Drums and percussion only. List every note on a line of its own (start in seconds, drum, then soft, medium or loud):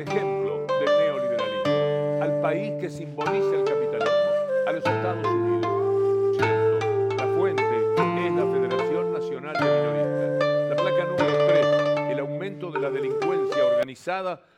3.27 high woodblock medium
4.87 high woodblock medium
6.42 high woodblock medium
8.00 high woodblock soft
8.80 high woodblock soft
8.80 low woodblock soft
9.62 high woodblock medium
11.20 high woodblock medium
12.75 high woodblock medium